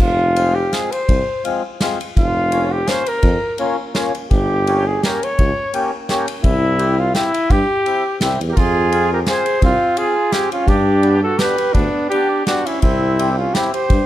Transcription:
0.00 tuba F1, flugelhorn F4
0.36 accordion G#3 C4 F4, ride
0.55 flugelhorn G4
0.72 accordion G#3 C4 F4, flugelhorn G#4, snare, ride
0.91 flugelhorn C5, ride
1.09 tuba C2, kick, ride
1.45 accordion G#3 C4 F4, ride
1.81 accordion G#3 C4 F4, snare, ride
2.01 ride
2.17 tuba F1, flugelhorn F4, kick, ride
2.52 accordion A#3 C#4 F4, ride
2.72 flugelhorn G4
2.87 accordion A#3 C#4 F4, flugelhorn C5, snare, ride
3.06 flugelhorn A#4, ride
3.23 tuba F2, kick, ride
3.58 accordion A#3 C#4 F4, ride
3.95 accordion A#3 C#4 F4, snare, ride
4.15 ride
4.31 tuba G1, flugelhorn G4, kick, ride
4.67 accordion A#3 C#4 G4, ride
4.87 flugelhorn G#4
5.03 accordion A#3 C#4 G4, flugelhorn A#4, snare, ride
5.23 flugelhorn C#5, ride
5.39 tuba C#2, kick, ride
5.74 accordion A#3 C#4 G4, ride
6.09 accordion A#3 C#4 G4, snare, ride
6.28 ride
6.44 tuba C2, flugelhorn E4, kick, ride
6.79 accordion C4 E4 G4, ride
6.99 flugelhorn F4
7.14 accordion C4 E4 G4, flugelhorn E4, snare, ride
7.34 ride
7.50 tuba G2, flugelhorn G4, kick, ride
7.86 accordion C4 E4 G4, ride
8.21 tuba C2, accordion C4 E4 G4, snare, ride
8.40 tuba E2, ride
8.49 trumpet G4, flugelhorn A#4
8.56 tuba F2, trumpet F4, flugelhorn G#4, kick, ride
8.92 accordion C4 F4 G#4, ride
9.13 trumpet G4, flugelhorn A#4
9.26 accordion C4 F4 G#4, trumpet G#4, flugelhorn C5, snare, ride
9.46 ride
9.62 tuba C2, trumpet C4, flugelhorn F4, kick, ride
9.97 accordion C4 F4 G#4, trumpet F4, flugelhorn G#4, ride
10.32 accordion C4 F4 G#4, trumpet C4, flugelhorn G4, snare, ride
10.52 trumpet C#4, flugelhorn F4, ride
10.67 tuba G2, trumpet D4, flugelhorn G4, kick, ride
11.03 accordion B3 D4 G4, ride
11.23 trumpet F#4, flugelhorn A4
11.38 accordion B3 D4 G4, trumpet G4, flugelhorn B4, snare, ride
11.58 ride
11.73 tuba D2, trumpet B3, flugelhorn D4, kick, ride
12.10 accordion B3 D4 G4, trumpet D4, flugelhorn G4, ride
12.46 accordion B3 D4 G4, trumpet D4, flugelhorn F#4, snare, ride
12.65 trumpet C#4, flugelhorn E4, ride
12.81 tuba C2, trumpet C4, flugelhorn E4, kick, ride
13.19 accordion C4 E4 G4, ride
13.32 trumpet E4, flugelhorn G4
13.37 trumpet C#4, flugelhorn F4
13.54 accordion C4 E4 G4, trumpet E4, flugelhorn G4, snare, ride
13.72 trumpet G4, flugelhorn C5, ride
13.90 tuba G2, kick, ride

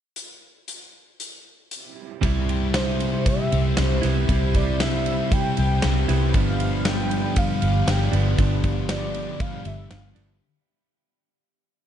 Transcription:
0.16 closed hi-hat
0.68 closed hi-hat
1.20 closed hi-hat
1.71 closed hi-hat
2.21 fingered electric bass C2, clean electric guitar C3 G3 E4, distorted electric guitar C3 G3 C4, twelve-string acoustic guitar G3, ambient pad G4 C5 E5 B5, kick, ride
2.49 twelve-string acoustic guitar G4, ride
2.74 twelve-string acoustic guitar E4, soft synth lead C5, snare, ride
3.00 ride
3.26 twelve-string acoustic guitar G4, soft synth lead E5, kick, ride
3.51 fingered electric bass C2, distorted electric guitar C3 G3 C4, ride
3.77 fingered electric bass C2, distorted electric guitar C3 G3 C4, twelve-string acoustic guitar G3, soft synth lead C5, snare, ride
4.02 fingered electric bass C2, clean electric guitar G3 B3 E4, twelve-string acoustic guitar E4, snare, ride
4.06 clean electric guitar C3
4.28 fingered electric bass C2, clean electric guitar C3 G3 E4, distorted electric guitar C3 G3 C4, twelve-string acoustic guitar G3, kick, ride
4.54 twelve-string acoustic guitar G4, soft synth lead D5, kick, ride
4.80 twelve-string acoustic guitar E4, soft synth lead E5, snare, ride
5.06 ride
5.31 twelve-string acoustic guitar G4, soft synth lead G5, kick, ride
5.57 fingered electric bass C2, distorted electric guitar C3 G3 C4, soft synth lead G5, ride
5.82 fingered electric bass C2, distorted electric guitar C3 G3 C4, snare, ride
6.08 fingered electric bass C2, clean electric guitar C3 G3 B3 E4, twelve-string acoustic guitar E4, snare, ride
6.33 fingered electric bass G1, distorted electric guitar G2 D3 G3, clean electric guitar G2 D3 F3 B3 D4, twelve-string acoustic guitar F3, ambient pad D5 F5, kick, ride
6.37 soft synth lead F5
6.60 twelve-string acoustic guitar G4, ride
6.85 twelve-string acoustic guitar D4, soft synth lead G5, snare, ride
7.11 twelve-string acoustic guitar B3, ride
7.36 twelve-string acoustic guitar G4, soft synth lead F5, kick, ride
7.62 fingered electric bass G1, distorted electric guitar G2 D3 G3, twelve-string acoustic guitar B3, ride
7.87 fingered electric bass G1, distorted electric guitar G2 D3 G3, twelve-string acoustic guitar F3, soft synth lead G5, snare, ride
8.12 fingered electric bass G1, clean electric guitar D3 F3 B3 D4, twelve-string acoustic guitar D4, ride
8.16 clean electric guitar G2
8.37 fingered electric bass G1, clean electric guitar G2 D3 F3 B3 D4, distorted electric guitar G2 D3 G3, twelve-string acoustic guitar F3, ambient pad G5, kick, ride
8.64 twelve-string acoustic guitar G4, kick, ride
8.89 twelve-string acoustic guitar D4, soft synth lead D5, snare, ride
9.14 twelve-string acoustic guitar B3, ride
9.40 twelve-string acoustic guitar G4, soft synth lead F5, kick, ride
9.65 fingered electric bass G1, distorted electric guitar G2 D3 G3, twelve-string acoustic guitar B3, soft synth lead E5, ride
9.91 fingered electric bass G1, distorted electric guitar G2 D3 G3, twelve-string acoustic guitar F3, soft synth lead F5, snare, ride
10.15 fingered electric bass G1, clean electric guitar D3 F3 B3 D4, twelve-string acoustic guitar D4, snare, ride
10.19 clean electric guitar G2

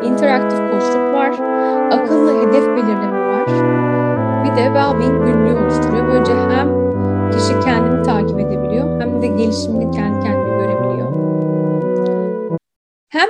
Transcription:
0.00 trombone G#3, trumpet E4, cornet B4
0.69 trombone B3
1.36 trombone C4, trumpet E4, cornet A4
1.73 trumpet D4
2.06 trombone A3, trumpet E4, cornet C5
2.43 trumpet D4
2.76 trombone B3, trumpet E4, cornet B4
3.12 trumpet G4
3.46 bass trombone B2, trumpet D4, trombone E4
3.81 trombone D4
4.16 bass trombone A2, trombone C4, trumpet E4, cornet A4
4.84 bass trombone E2, trombone A3, trumpet E4, cornet C5
5.20 trumpet D4
5.54 bass trombone D#2, trombone B3, trumpet D#4, cornet B4
5.90 trumpet F#4
6.23 bass trombone F#2, cornet A4
6.58 cornet B4
6.93 bass trombone G2, trombone B3, trumpet E4
7.29 trombone A3
7.63 bass trombone E2, trombone B3
7.98 trombone A3
8.33 bass trombone D2, trombone B3, cornet D5
8.70 bass trombone E2
9.04 bass trombone F#2, trombone D4, cornet B4
9.39 bass trombone F#2
9.73 bass trombone E2, trombone C4, cornet C5
10.08 bass trombone G2
10.43 bass trombone A2, trombone G3
10.77 bass trombone B2
11.10 bass trombone D#3, trombone F#3, cornet B4
11.46 trombone F#3
11.81 bass trombone F#3, trombone B3
12.16 trombone A3
12.50 bass trombone E3, trombone G3, cornet B4

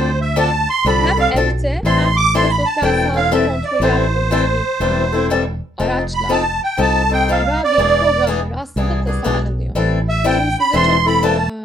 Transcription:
Already playing: fingered electric bass D2, accordion C5
0.21 accordion E5
0.36 steel-string acoustic guitar D3 F3 C4 D4 A4, accordion A5
0.70 accordion C6
0.85 fingered electric bass C2, steel-string acoustic guitar D3 F3 C4 D4 A4, accordion B5
1.17 steel-string acoustic guitar C4 D4 A4, accordion F5
1.34 fingered electric bass B1, steel-string acoustic guitar D3 F3 C4 D4 A4
1.83 fingered electric bass A1, steel-string acoustic guitar E3 G3 C4 E4 A4, accordion C6
2.17 accordion D6
2.34 steel-string acoustic guitar E3 G3 C4 E4 A4, accordion C6
2.51 accordion B5
2.66 accordion A5
2.82 fingered electric bass E1, steel-string acoustic guitar E3 G3 C4 E4 A4, accordion G5
3.14 steel-string acoustic guitar C4 E4 A4, accordion F5
3.32 steel-string acoustic guitar E3 G3 C4 E4 A4, accordion E5
3.64 accordion D5
3.80 fingered electric bass A1, steel-string acoustic guitar E3 G3 C4 E4 A4, accordion C5
4.31 steel-string acoustic guitar E3 G3 C4 E4 A4
4.80 fingered electric bass E1, steel-string acoustic guitar E3 G3 C4 E4 A4
5.12 steel-string acoustic guitar C4 E4 A4
5.30 steel-string acoustic guitar E3 G3 C4 E4 A4
5.80 fingered electric bass F1, steel-string acoustic guitar F3 C4 D#4 A4
6.14 accordion B5
6.29 steel-string acoustic guitar F3 C4 D#4 A4, accordion A5
6.64 accordion G5
6.77 fingered electric bass C2, steel-string acoustic guitar F3 C4 D#4 A4
6.81 accordion A5
7.09 steel-string acoustic guitar C4 D#4 A4, accordion G5
7.28 steel-string acoustic guitar F3 C4 D#4 A4, accordion F5
7.64 accordion D5
7.78 fingered electric bass E1, steel-string acoustic guitar E3 B3 D4 G#4
8.27 steel-string acoustic guitar E3 B3 D4 G#4
8.76 fingered electric bass C2, steel-string acoustic guitar E3 B3 D4 G#4
9.07 steel-string acoustic guitar B3 D4 G#4
9.24 fingered electric bass B1, steel-string acoustic guitar E3 B3 D4 G#4
9.75 fingered electric bass A1, steel-string acoustic guitar E3 G3 C4 E4 A4
10.09 accordion E5
10.24 steel-string acoustic guitar E3 G3 C4 E4 A4, accordion G5
10.59 accordion B5
10.73 fingered electric bass E1, steel-string acoustic guitar E3 G3 C4 E4 A4, accordion C6
11.06 steel-string acoustic guitar C4 E4 A4, accordion B5
11.23 steel-string acoustic guitar E3 G3 C4 E4 A4, accordion A5

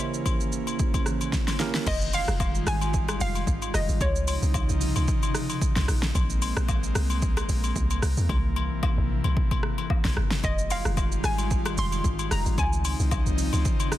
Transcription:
Already playing: analog synth pad C#3 E3 A#3 C#4, tine electric piano A#3 C#4 E4 G4 C5, synth pluck E5
0.14 shaker
0.26 kick, high agogo, shaker
0.40 shaker
0.52 shaker
0.67 high agogo, shaker
0.79 kick, shaker
0.94 kick, high agogo, shaker
1.06 cross-stick, shaker
1.21 high agogo, shaker
1.33 kick, snare, shaker
1.48 snare, high agogo, shaker
1.60 tine electric piano A#3 C#4 E4 G4 A#4, snare, shaker
1.74 snare, shaker
1.87 log drum bass F1, analog synth pad D#3 G3 G#3 F4, synth pluck D#5, kick, crash, high agogo, shaker
2.01 shaker
2.13 synth pluck F5, open hi-hat, high agogo, shaker
2.28 log drum bass F1, cross-stick, shaker
2.40 kick, high agogo, low woodblock, shaker
2.55 shaker
2.67 log drum bass G#1, synth pluck G#5, cross-stick, open hi-hat, shaker
2.81 high agogo, shaker
2.94 kick, shaker
3.09 cross-stick, high agogo, shaker
3.20 log drum bass F1, synth pluck F5, open hi-hat, shaker
3.35 high agogo, shaker
3.47 log drum bass G#1, kick, shaker
3.62 high agogo, shaker
3.74 log drum bass F1, synth pluck D#5, cross-stick, open hi-hat, shaker
3.89 log drum bass G#1, shaker
4.01 log drum bass C#2, analog synth pad C3 C#3 F3 D#4, synth pluck C#5, kick, high agogo, shaker
4.16 shaker
4.28 open hi-hat, high agogo, shaker
4.42 log drum bass C2, shaker
4.54 kick, high agogo, low woodblock, shaker
4.69 log drum bass C2, shaker
4.81 open hi-hat, shaker
4.96 log drum bass C#2, high agogo, shaker
5.08 kick, shaker
5.23 high agogo, shaker
5.35 cross-stick, open hi-hat, shaker
5.50 high agogo, shaker
5.62 kick, shaker
5.76 log drum bass C2, snare, high agogo, shaker
5.88 log drum bass A#1, analog synth pad G#3 A#3 C4, cross-stick, open hi-hat, shaker
6.03 snare, shaker
6.15 log drum bass A#1, kick, high agogo, shaker
6.30 shaker
6.42 open hi-hat, high agogo, shaker
6.57 log drum bass A#1, cross-stick, shaker
6.68 kick, high agogo, low woodblock, shaker
6.83 shaker
6.95 log drum bass C2, cross-stick, open hi-hat, shaker
7.10 high agogo, shaker
7.22 kick, shaker
7.37 cross-stick, high agogo, shaker
7.49 log drum bass A#1, open hi-hat, shaker
7.64 high agogo, shaker
7.76 log drum bass C2, kick, shaker
7.90 high agogo, shaker
8.02 log drum bass C2, analog synth pad C3 E3, cross-stick, open hi-hat, shaker
8.17 log drum bass E2, shaker
8.29 log drum bass C2, kick, high agogo
8.56 high agogo
8.71 log drum bass A#1
8.83 kick, high agogo, low woodblock
8.98 log drum bass A#1
9.24 log drum bass C2, high agogo
9.37 kick
9.51 kick, high agogo
9.63 cross-stick
9.78 high agogo
9.90 kick, low woodblock
10.05 log drum bass A#1, snare, high agogo
10.17 log drum bass G1, cross-stick
10.31 snare
10.44 log drum bass F1, analog synth pad D#3 G3 G#3 F4, synth pluck D#5, kick, high agogo, shaker
10.58 shaker
10.70 synth pluck F5, open hi-hat, high agogo, shaker
10.85 log drum bass F1, cross-stick, shaker
10.97 kick, high agogo, low woodblock, shaker
11.12 shaker
11.24 log drum bass G#1, synth pluck G#5, cross-stick, open hi-hat, shaker
11.38 high agogo, shaker
11.51 kick, shaker
11.66 cross-stick, high agogo, shaker
11.78 log drum bass F1, synth pluck C6, open hi-hat, shaker
11.92 high agogo, shaker
12.04 log drum bass G#1, kick, shaker
12.19 high agogo, shaker
12.31 log drum bass F1, synth pluck A#5, cross-stick, open hi-hat, shaker
12.46 log drum bass G#1, shaker
12.58 log drum bass C#2, analog synth pad C#3 F3 C4 D#4, synth pluck G#5, kick, high agogo, shaker
12.73 shaker
12.85 open hi-hat, high agogo, shaker
13.00 log drum bass C2, shaker
13.11 kick, high agogo, low woodblock, shaker
13.26 log drum bass C2, shaker
13.38 open hi-hat, shaker
13.53 log drum bass C#2, high agogo, shaker
13.65 kick, shaker
13.80 high agogo, shaker
13.92 cross-stick, open hi-hat, shaker

